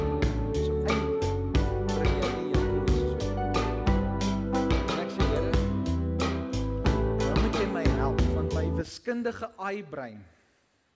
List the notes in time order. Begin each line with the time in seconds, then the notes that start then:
Already playing: D2 D3 F#3 C#4 D4 F#4 A4
0.22 A1 A3, kick, closed hi-hat
0.54 D2 F#4, closed hi-hat
0.88 C#4 A4, cross-stick, closed hi-hat
1.22 F#1 F#4, closed hi-hat
1.54 G1 G3 D4 F#4 B4, kick, closed hi-hat
1.87 G3 D4 F#4 A4, closed hi-hat
1.96 B4
2.05 kick, cross-stick
2.21 B3, cross-stick, closed hi-hat
2.54 G1 G3 D4 F#4 A#4, kick, closed hi-hat
2.62 B4
2.87 D2 B3, kick, closed hi-hat
3.20 G1 D4 D5, closed hi-hat
3.37 F#5
3.53 A1 B3 A5, cross-stick, closed hi-hat
3.86 G1 G3 C4 E4 B4 B5, kick, closed hi-hat
4.20 G3, closed hi-hat
4.52 G3 C4 E4 B4, closed hi-hat
4.71 kick, cross-stick
4.86 C4, cross-stick, closed hi-hat
5.19 G1 G3 C4 E4 A4 B4, kick, cross-stick, closed hi-hat
5.36 B4
5.52 G2 C4, kick, closed hi-hat
5.85 E2 E4, closed hi-hat
6.19 C4, cross-stick, closed hi-hat
6.52 G#1 E4, closed hi-hat
6.84 A1 A3 C#4 G4 B4, kick, closed hi-hat
7.18 A3 C#4 G4 A4 B4, closed hi-hat
7.36 kick, cross-stick
7.52 G4, cross-stick, closed hi-hat
7.84 A1 A3 C#4 G4 B4 C#5, kick, closed hi-hat
8.18 E2 B3, kick, closed hi-hat
8.50 E2 A4, closed hi-hat